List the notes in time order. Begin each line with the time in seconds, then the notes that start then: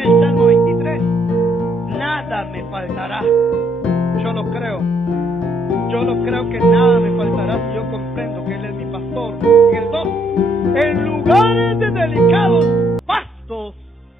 0.05 A#2 F3 D4 F4 A#4
0.36 A#4
0.67 F4
0.99 F3
1.28 A2 A#4
1.59 A#2
1.91 C3 D5
2.26 D#4
2.57 C5
2.89 C4 C5
3.21 A#4
3.52 C5
3.84 C3 F3 F4 A4 C5
4.14 A4
4.46 A4
4.79 F3
5.07 F4
5.11 D3
5.41 C3
5.70 A#2 G4
6.01 F4
6.31 A4
6.60 F3 A#4
6.92 A2
7.23 A#2
7.33 C5
7.52 C3 C5
7.83 C4
8.16 D#4
8.46 G3
8.80 C4
9.11 D#4
9.40 G2 A#4
9.72 A4
10.05 G4
10.36 G3 F4
10.64 G2 F4
10.95 A2
11.26 A#2 F4
11.59 C4
11.88 C4
12.15 F3 A#4
12.47 A#3
12.61 C4